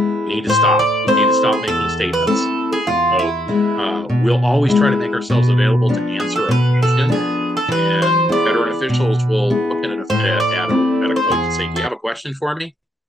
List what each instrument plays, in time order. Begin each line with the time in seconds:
Already playing: steel-string acoustic guitar G#3 B3 E4
0.47 steel-string acoustic guitar A2, bouzouki C5
0.79 bouzouki D5
1.07 steel-string acoustic guitar A3 C4 E4, bouzouki C5
1.53 bouzouki G#4
1.68 steel-string acoustic guitar E2, bouzouki A4
2.13 bouzouki B4
2.27 steel-string acoustic guitar A3 C4 E4, bouzouki A4
2.73 bouzouki G#4
2.87 steel-string acoustic guitar E2, bouzouki F4
3.19 bouzouki E4
3.48 steel-string acoustic guitar G#3 B3 E4
4.09 steel-string acoustic guitar B2
4.68 steel-string acoustic guitar G#3 B3 E4
5.30 steel-string acoustic guitar B2
5.89 steel-string acoustic guitar F3 B3 D4
6.20 bouzouki G#4
6.36 bouzouki A4
6.49 steel-string acoustic guitar B2, bouzouki B4
6.82 bouzouki A4
7.09 steel-string acoustic guitar F3 B3 D4, bouzouki G#4
7.57 bouzouki A4
7.68 steel-string acoustic guitar E3, bouzouki B4
8.02 bouzouki C5
8.29 steel-string acoustic guitar B3 E4 G#4, bouzouki D5
8.89 steel-string acoustic guitar B2
9.50 steel-string acoustic guitar B3 E4 G#4
10.10 steel-string acoustic guitar A2, bouzouki C5
10.40 bouzouki D5
10.69 steel-string acoustic guitar A3 C4 E4
11.16 bouzouki C5
11.30 steel-string acoustic guitar E2, bouzouki G#4
11.76 bouzouki A4